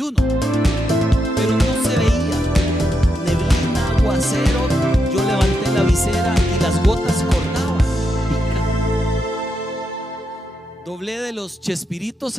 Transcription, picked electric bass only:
0, 0, Header, 1, 2, 480
1, 0, Start_track
1, 0, Key_signature, 0, "minor"
1, 0, Tempo, 476190
1, 180, Time_signature, 4, 2, 24, 8
1, 12165, End_track
2, 0, Start_track
2, 0, Title_t, "Picked electric bass"
2, 0, Program_c, 0, 34
2, 181, Note_on_c, 0, 33, 102
2, 383, Note_off_c, 0, 33, 0
2, 420, Note_on_c, 0, 45, 82
2, 521, Note_off_c, 0, 45, 0
2, 540, Note_on_c, 0, 45, 94
2, 641, Note_off_c, 0, 45, 0
2, 658, Note_on_c, 0, 33, 90
2, 861, Note_off_c, 0, 33, 0
2, 900, Note_on_c, 0, 45, 96
2, 1001, Note_off_c, 0, 45, 0
2, 1020, Note_on_c, 0, 45, 100
2, 1121, Note_off_c, 0, 45, 0
2, 1130, Note_on_c, 0, 33, 94
2, 1236, Note_off_c, 0, 33, 0
2, 1379, Note_on_c, 0, 45, 102
2, 1481, Note_off_c, 0, 45, 0
2, 1500, Note_on_c, 0, 45, 87
2, 1601, Note_off_c, 0, 45, 0
2, 1620, Note_on_c, 0, 33, 83
2, 1721, Note_off_c, 0, 33, 0
2, 1861, Note_on_c, 0, 45, 92
2, 1962, Note_off_c, 0, 45, 0
2, 1981, Note_on_c, 0, 45, 89
2, 2082, Note_off_c, 0, 45, 0
2, 2097, Note_on_c, 0, 40, 105
2, 2300, Note_off_c, 0, 40, 0
2, 2341, Note_on_c, 0, 28, 82
2, 2442, Note_off_c, 0, 28, 0
2, 2460, Note_on_c, 0, 28, 96
2, 2561, Note_off_c, 0, 28, 0
2, 2583, Note_on_c, 0, 40, 95
2, 2784, Note_off_c, 0, 40, 0
2, 2822, Note_on_c, 0, 28, 99
2, 2922, Note_off_c, 0, 28, 0
2, 2942, Note_on_c, 0, 28, 103
2, 3042, Note_off_c, 0, 28, 0
2, 3057, Note_on_c, 0, 40, 95
2, 3160, Note_off_c, 0, 40, 0
2, 3301, Note_on_c, 0, 28, 102
2, 3402, Note_off_c, 0, 28, 0
2, 3421, Note_on_c, 0, 28, 86
2, 3522, Note_off_c, 0, 28, 0
2, 3536, Note_on_c, 0, 40, 84
2, 3639, Note_off_c, 0, 40, 0
2, 3781, Note_on_c, 0, 28, 92
2, 3882, Note_off_c, 0, 28, 0
2, 3900, Note_on_c, 0, 28, 94
2, 4001, Note_off_c, 0, 28, 0
2, 4017, Note_on_c, 0, 36, 103
2, 4220, Note_off_c, 0, 36, 0
2, 4261, Note_on_c, 0, 48, 83
2, 4361, Note_off_c, 0, 48, 0
2, 4381, Note_on_c, 0, 48, 96
2, 4481, Note_off_c, 0, 48, 0
2, 4499, Note_on_c, 0, 36, 92
2, 4701, Note_off_c, 0, 36, 0
2, 4741, Note_on_c, 0, 48, 98
2, 4841, Note_off_c, 0, 48, 0
2, 4860, Note_on_c, 0, 48, 102
2, 4961, Note_off_c, 0, 48, 0
2, 4981, Note_on_c, 0, 36, 97
2, 5082, Note_off_c, 0, 36, 0
2, 5220, Note_on_c, 0, 48, 102
2, 5321, Note_off_c, 0, 48, 0
2, 5340, Note_on_c, 0, 48, 85
2, 5441, Note_off_c, 0, 48, 0
2, 5462, Note_on_c, 0, 36, 82
2, 5562, Note_off_c, 0, 36, 0
2, 5701, Note_on_c, 0, 48, 89
2, 5802, Note_off_c, 0, 48, 0
2, 5820, Note_on_c, 0, 48, 94
2, 5921, Note_off_c, 0, 48, 0
2, 5939, Note_on_c, 0, 29, 103
2, 6142, Note_off_c, 0, 29, 0
2, 6181, Note_on_c, 0, 41, 81
2, 6282, Note_off_c, 0, 41, 0
2, 6301, Note_on_c, 0, 41, 94
2, 6402, Note_off_c, 0, 41, 0
2, 6428, Note_on_c, 0, 29, 91
2, 6626, Note_off_c, 0, 29, 0
2, 6660, Note_on_c, 0, 41, 94
2, 6761, Note_off_c, 0, 41, 0
2, 6780, Note_on_c, 0, 41, 102
2, 6881, Note_off_c, 0, 41, 0
2, 6902, Note_on_c, 0, 29, 93
2, 7002, Note_off_c, 0, 29, 0
2, 7141, Note_on_c, 0, 41, 102
2, 7242, Note_off_c, 0, 41, 0
2, 7261, Note_on_c, 0, 41, 84
2, 7362, Note_off_c, 0, 41, 0
2, 7378, Note_on_c, 0, 29, 81
2, 7480, Note_off_c, 0, 29, 0
2, 7622, Note_on_c, 0, 41, 92
2, 7722, Note_off_c, 0, 41, 0
2, 7741, Note_on_c, 0, 41, 92
2, 7841, Note_off_c, 0, 41, 0
2, 7860, Note_on_c, 0, 33, 100
2, 9260, Note_off_c, 0, 33, 0
2, 12165, End_track
0, 0, End_of_file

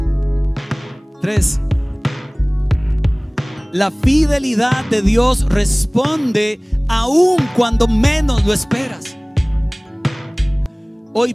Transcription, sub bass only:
0, 0, Header, 1, 2, 480
1, 0, Start_track
1, 0, Tempo, 666667
1, 32, Time_signature, 4, 2, 24, 8
1, 7674, End_track
2, 0, Start_track
2, 0, Title_t, "Sub bass"
2, 0, Program_c, 0, 38
2, 32, Note_on_c, 0, 31, 113
2, 361, Note_off_c, 0, 31, 0
2, 984, Note_on_c, 0, 30, 103
2, 1200, Note_off_c, 0, 30, 0
2, 1713, Note_on_c, 0, 31, 85
2, 1925, Note_off_c, 0, 31, 0
2, 1951, Note_on_c, 0, 32, 113
2, 2280, Note_off_c, 0, 32, 0
2, 2904, Note_on_c, 0, 32, 101
2, 3120, Note_off_c, 0, 32, 0
2, 3633, Note_on_c, 0, 31, 101
2, 3845, Note_off_c, 0, 31, 0
2, 3873, Note_on_c, 0, 31, 110
2, 4201, Note_off_c, 0, 31, 0
2, 4833, Note_on_c, 0, 30, 101
2, 5045, Note_off_c, 0, 30, 0
2, 5553, Note_on_c, 0, 31, 88
2, 5765, Note_off_c, 0, 31, 0
2, 5791, Note_on_c, 0, 32, 110
2, 6120, Note_off_c, 0, 32, 0
2, 6744, Note_on_c, 0, 32, 101
2, 6960, Note_off_c, 0, 32, 0
2, 7472, Note_on_c, 0, 31, 98
2, 7674, Note_off_c, 0, 31, 0
2, 7674, End_track
0, 0, End_of_file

